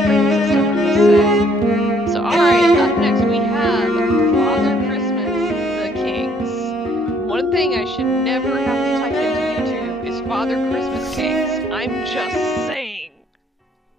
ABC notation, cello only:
X:1
M:7/8
L:1/16
Q:1/4=132
K:Abmix
V:1 name="Cello"
D2 E2 D2 E2 F2 A2 A,2 | B,4 z2 F4 D2 C2 | B,8- B,2 D4 | C4 F2 E4 C4 |
B,6 z8 | C4 D6 E4 | C2 B,2 B,2 C4 D3 z | E4 z2 G4 E4 |]